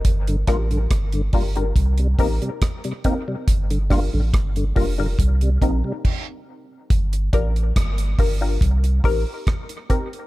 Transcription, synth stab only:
X:1
M:4/4
L:1/16
Q:1/4=70
K:Gm
V:1 name="Synth stab"
z2 [DFGB] z3 [DFGB] [DFGB] z2 [CEGB] z3 [CEGB] z | z2 [DFGB] z3 [DFGB] [DFGB] z2 [CEGB] z4 z | z2 [DFGB] z3 [DFGB] [DFGB] z2 [CEGB] z3 [CEGB] z |]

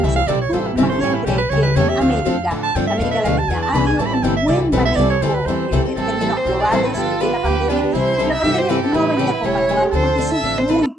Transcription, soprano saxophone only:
X:1
M:4/4
L:1/8
Q:"Swing" 1/4=243
K:Am
V:1 name="Soprano saxophone"
e f d ^c =c E G c | ^c E G B c B c e | f4 z a g e | f e f a ^g a b g |
(3a b a g e d G B e | d ^c =c B c3 z | C8 | F4 G2 D2 |
E4 G4 | E2 G E4 z | A6 z2 |]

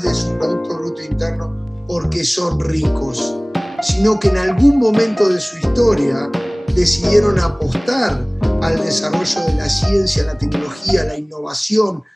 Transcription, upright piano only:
X:1
M:4/4
L:1/16
Q:"Swing 16ths" 1/4=86
K:Fm
V:1 name="Upright piano"
c4 B4 z8 | z4 g f3 e f3 e e3 | c4 B4 z8 | z4 a g3 e6 f2 |]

